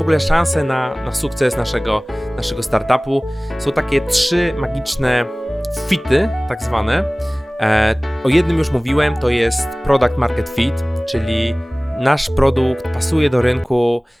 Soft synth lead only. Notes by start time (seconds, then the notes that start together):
Already playing: A4
0.11 C#5
0.39 C#5
1.24 C#5
1.66 B4
2.09 A4
2.37 B4
2.65 E5
3.22 A4
3.50 C#5
4.07 B4
4.35 A4
4.63 E5
4.92 C#5
5.48 D5
6.05 E5
6.33 F#5
6.62 E5
6.90 D5
7.18 D5
7.47 D5
8.88 E5
9.02 G#5
9.17 F#5
9.45 F#5
10.01 B4
10.58 C#5
11.14 D5
11.71 E5
12.28 A4
12.42 B4
12.84 A4
13.41 G#4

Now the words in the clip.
ogóle szanse na, na sukces naszego, naszego startupu? Są takie trzy magiczne fity, tak zwane. E, o jednym już mówiłem, to jest product market fit, czyli nasz produkt pasuje do rynku,